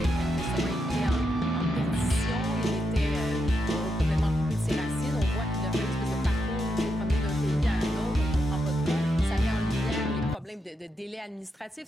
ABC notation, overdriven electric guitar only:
X:1
M:4/4
L:1/8
Q:"Swing" 1/4=116
K:Am
V:1 name="Overdriven electric guitar" clef=bass
[E,,B,,] [E,,B,,] [E,,^C,] [E,,B,,] [E,,B,,] [E,,B,,] [E,,C,] [E,,B,,] | A,,3 D,2 A,,2 ^D,- | ^D, A,, =D,2 A,,2 C,2 | A,,3 D,2 A,,2 ^D, |
D,2 E, G, A,, C, D,2 |]